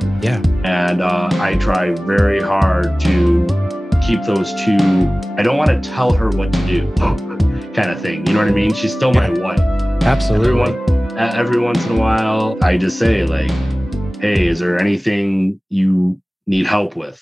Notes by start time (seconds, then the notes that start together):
0.00 G1 G3 C4 D4 F4 A4, closed hi-hat
0.22 closed hi-hat
0.43 G1 G3 C4 D4 F4 A4, kick, closed hi-hat
0.66 closed hi-hat
0.88 closed hi-hat
1.09 closed hi-hat
1.31 C5, snare, closed hi-hat
1.53 G1, closed hi-hat
1.75 D5, closed hi-hat
1.97 closed hi-hat
2.18 D5, kick, closed hi-hat
2.40 closed hi-hat
2.62 D2 E5, kick, closed hi-hat
2.83 closed hi-hat
3.05 C5, snare, closed hi-hat
3.27 closed hi-hat
3.48 G2 G3 C4 D4 F4 A4 D5, closed hi-hat
3.71 closed hi-hat
3.91 G1 G3 C4 D4 F4 A4 F5, kick, closed hi-hat
4.14 closed hi-hat
4.36 closed hi-hat
4.57 closed hi-hat
4.79 snare, closed hi-hat
5.01 G1, closed hi-hat
5.23 closed hi-hat
5.45 closed hi-hat
5.66 kick, closed hi-hat
5.88 closed hi-hat
6.09 G1, kick, closed hi-hat
6.32 closed hi-hat
6.53 snare, closed hi-hat
6.75 closed hi-hat
6.96 G1 G3 C4 D4 F4 A4, kick, closed hi-hat
7.18 closed hi-hat
7.39 C2 G3 C4 D4 E4 B4, kick, closed hi-hat
7.62 closed hi-hat
7.83 closed hi-hat
8.05 closed hi-hat
8.27 B4, snare, closed hi-hat
8.48 C2, closed hi-hat
8.70 D5, closed hi-hat
8.92 closed hi-hat
9.14 D5, kick, closed hi-hat
9.36 closed hi-hat
9.57 G1 E5, kick, closed hi-hat
9.79 closed hi-hat
10.01 E5, snare, closed hi-hat
10.23 closed hi-hat
10.44 G1 G3 C4 D4 E4 C5, closed hi-hat
10.66 closed hi-hat
10.87 C2 G3 C4 D4 E4 B4, kick, closed hi-hat
11.10 closed hi-hat
11.31 closed hi-hat
11.53 closed hi-hat
11.75 snare, closed hi-hat
11.96 C2, closed hi-hat
12.18 closed hi-hat
12.40 closed hi-hat
12.61 kick, closed hi-hat
12.84 closed hi-hat
13.05 C2, kick, closed hi-hat
13.27 closed hi-hat
13.49 snare, closed hi-hat
13.71 closed hi-hat
13.91 G1 G3 C4 D4 F4 A4, closed hi-hat
14.14 closed hi-hat
14.34 G1 G3 C4 D4 F4 A4, kick, closed hi-hat
14.58 closed hi-hat
14.79 closed hi-hat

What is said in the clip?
Yeah. And uh, I try very hard to keep those two. I don't want to tell her what to do, kind of thing. You know what I mean? She's still yeah. my wife. Absolutely. Everyone, every once in a while, I just say, like, hey, is there anything you need help with?